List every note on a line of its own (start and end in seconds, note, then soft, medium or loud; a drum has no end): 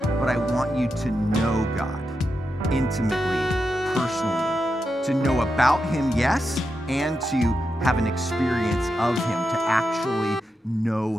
0.02 0.87 A1 medium
0.02 1.33 A2 medium
0.02 1.34 E3 medium
0.02 1.33 A3 medium
0.02 0.10 B3 soft
0.02 2.62 C4 medium
0.02 1.34 D4 medium
0.02 1.35 D4 medium
0.02 1.33 G4 medium
0.02 kick loud
0.02 closed hi-hat medium
0.07 1.35 G4 medium
0.07 1.36 B4 medium
0.11 1.32 C4 medium
0.48 closed hi-hat medium
0.91 1.31 A1 medium
0.91 closed hi-hat medium
1.32 2.18 D2 medium
1.32 2.61 D3 medium
1.32 2.63 D3 medium
1.32 2.64 C4 medium
1.32 5.21 E4 medium
1.32 2.64 E4 medium
1.32 2.63 F#4 medium
1.32 5.22 B4 medium
1.32 closed hi-hat medium
1.36 2.65 F#4 medium
1.36 1.42 A#4 medium
1.36 snare medium
1.44 2.69 B4 medium
1.78 closed hi-hat soft
2.21 2.61 F#1 medium
2.21 kick medium
2.21 closed hi-hat medium
2.60 5.20 D3 medium
2.60 5.19 G3 medium
2.60 5.22 G3 medium
2.60 5.22 A4 medium
2.65 5.22 G1 medium
2.65 5.22 E4 medium
2.65 kick loud
2.65 closed hi-hat medium
2.69 5.23 A4 medium
2.69 5.24 B4 medium
3.09 4.00 F#4 loud
3.09 closed hi-hat medium
3.51 kick medium
3.51 closed hi-hat medium
3.95 4.83 E4 loud
3.95 snare loud
3.95 closed hi-hat medium
4.39 closed hi-hat soft
4.82 5.24 C#4 medium
4.82 closed hi-hat medium
5.21 7.80 D#3 medium
5.21 7.81 D#4 medium
5.25 6.08 D#2 medium
5.25 7.84 D#3 medium
5.25 7.83 C#4 medium
5.25 6.53 D#4 medium
5.25 7.83 F4 medium
5.25 7.82 F4 medium
5.25 7.83 G4 medium
5.25 kick loud
5.25 closed hi-hat medium
5.29 7.84 G4 medium
5.29 7.85 C#5 medium
5.69 closed hi-hat medium
6.12 7.39 D#2 medium
6.12 closed hi-hat medium
6.56 snare loud
6.56 closed hi-hat medium
7.00 7.20 D#5 medium
7.00 closed hi-hat medium
7.23 7.42 G5 medium
7.42 7.82 E2 medium
7.42 7.84 A#5 medium
7.42 kick medium
7.42 closed hi-hat medium
7.81 10.40 F3 medium
7.81 10.40 C4 medium
7.81 10.40 G4 medium
7.81 closed hi-hat medium
7.85 10.40 F2 loud
7.85 10.40 A4 medium
7.85 10.40 E5 medium
7.85 kick loud
7.90 10.40 G4 medium
7.90 10.40 A4 medium
8.29 9.20 F4 loud
8.29 closed hi-hat medium
8.72 kick medium
8.72 closed hi-hat medium
9.16 10.06 E4 medium
9.16 snare loud
9.16 closed hi-hat medium
9.60 closed hi-hat soft
10.03 10.40 G4 loud
10.03 closed hi-hat medium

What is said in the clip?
but I want you to know God intimately, personally, to know about Him, yes, and to have an experience of Him, to actually know